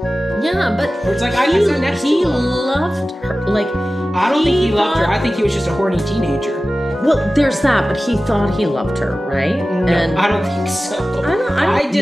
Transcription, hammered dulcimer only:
0.29 F3 A#3 C#4 F4
0.80 F3 A#3 C#4 F4
1.29 F3 A#3 C#4 F4
1.78 F3 A#3 C#4 F4
2.01 F3 A#3 C#4 F4
2.51 F#3 B3 D4 F#4
3.00 F#3 B3 D4 F#4
3.51 F#3 B3 D4 F#4
3.98 F#3 B3 D4 F#4
4.20 F#3 B3 D4 F#4
4.70 F3 G#3 C#4 F4
5.19 F3 G#3 C#4 F4
5.69 F3 G#3 C#4 F4
6.18 F3 G#3 C#4 F4
6.40 F3 G#3 C#4 F4
6.90 F3 G#3 C#4 F4
7.40 F3 G#3 C#4 F4
7.89 F3 G#3 C#4 F4
8.38 F3 G#3 C#4 F4
8.61 F3 G#3 C#4 F4
9.10 F#3 B3 D4 F#4
9.59 F#3 B3 D4 F#4
10.08 F#3 B3 D4 F#4
10.55 F#3 B3 D4 F#4
10.77 F#3 B3 D4 F#4
11.26 F#3 B3 D4 F#4
11.75 F#3 B3 D4

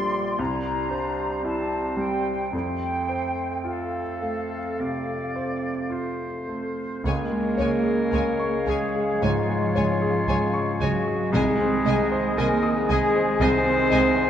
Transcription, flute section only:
Already playing: C6
0.40 A#5
1.44 A5
1.99 G5
2.56 G5
3.67 F5
7.07 F5
11.35 G#5

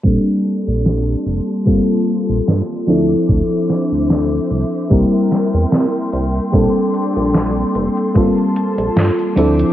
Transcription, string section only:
0.05 G4 D5 A5 C6
1.67 A#3
2.88 C5 E5 D6
4.91 A#4 G5 C6
6.53 A4 D5
8.15 A#3 A5
9.37 C5 E5 D6

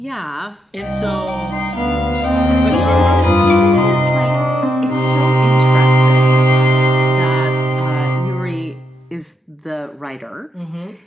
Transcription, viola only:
1.04 D#4
1.52 D#4
1.77 B3
2.01 B3
2.25 C4
2.49 C4
2.74 D4
2.98 D#4
3.24 F4
3.77 D#4
4.33 D4
4.63 C4
4.93 D#4

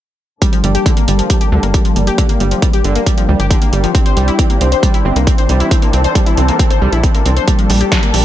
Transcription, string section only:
0.42 G3 A#3 D4 A4
2.18 G4
3.95 E3 C4
5.71 A4
7.48 G3 A#3 A4

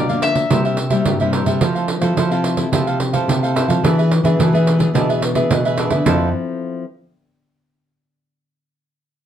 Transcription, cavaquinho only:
0.09 A#4 D5 F5
0.50 E4 A#4 C5 E5
0.65 A#4 C5 E5
0.78 muted cavaquinho stroke
0.91 A#4 C5 E5
1.21 A#4 C5 E5
1.33 E4 A#4 C5 E5
1.46 A#4 C5 E5
1.61 E4 A4 C5 F5
1.75 A4 C5 F5
1.89 muted cavaquinho stroke
2.01 A4 C5 F5
2.18 E4 A4 C5 F5
2.32 A4 C5 F5
2.73 E4 A4 C5 F5
2.87 A4 C5 F5
3.00 muted cavaquinho stroke
3.13 A4 C5 F5
3.43 A4 C5 F5
3.55 E4 A4 C5 F5
3.68 A4 C5 F5
3.84 D4 G#4 B4 E5
3.98 G#4 B4 E5
4.12 muted cavaquinho stroke
4.25 G#4 B4 E5
4.40 D4 G#4 B4 E5
4.55 G#4 B4 E5
4.95 D4 G#4 B4 E5
5.09 G#4 B4 E5
5.22 muted cavaquinho stroke
5.36 G#4 B4 E5
5.65 G#4 B4 E5
5.78 D4 G#4 B4 E5
5.91 G#4 B4 E5
6.06 E4 A4 C5 F5

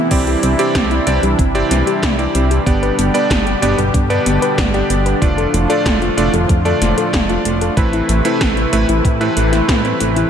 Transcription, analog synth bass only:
0.11 C2
0.43 C2
0.75 C2
1.07 C2
1.23 C2
1.39 G1
1.71 C2
2.03 C2
2.35 C2
2.66 G1
2.98 G1
3.30 G1
3.62 G1
3.78 G1
3.94 G2
4.26 G1
4.58 G1
4.90 G1
5.22 F1
5.54 F1
5.86 F1
6.17 F1
6.33 F1
6.49 F2
6.81 F1
7.13 F1
7.45 F1
7.77 A1
8.09 A1
8.41 A1
8.73 A1
8.89 A1
9.05 A2
9.37 A1
9.69 A2
10.00 A1

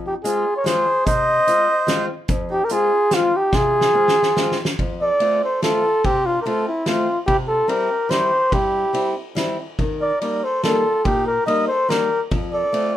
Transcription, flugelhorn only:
0.06 G4
0.24 G#4
0.56 C#5
0.66 C5
1.06 D#5
2.51 G4
2.64 A#4
2.72 G#4
3.14 F4
3.36 G4
3.55 G#4
5.01 D5
5.44 C5
5.64 A4
6.05 G4
6.26 F4
6.41 A#4
6.46 A4
6.68 E4
6.88 F4
7.26 G4
7.48 A4
7.69 A#4
8.10 C5
8.53 G4
10.01 D5
10.21 D5
10.44 C5
10.63 A4
11.05 G4
11.26 A#4
11.46 D#5
11.67 C5
11.89 A#4
12.53 D5

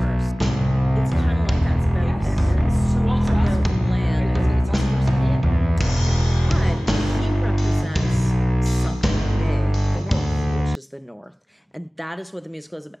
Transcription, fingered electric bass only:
Already playing: B1
0.41 C2
1.12 E2
1.49 E1
2.20 G1
2.57 E1
3.65 B1
4.72 C2
5.44 E2
5.81 E1
6.88 G1
7.96 B1
9.03 G1
10.12 D2

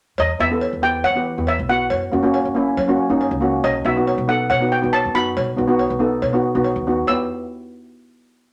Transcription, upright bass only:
0.18 E2
0.39 E2
0.73 E2
1.05 E3
1.38 E2
1.59 B1
1.91 F#2
2.13 F#2
2.45 F#2
2.77 F#3
3.10 F#2
3.31 C#2
3.64 B1
3.84 B1
4.18 B1
4.50 B2
4.83 B1
5.05 F#2
5.37 B1
5.58 B1
5.90 B1
6.22 B2
6.55 B1
6.76 D#2
7.08 E2

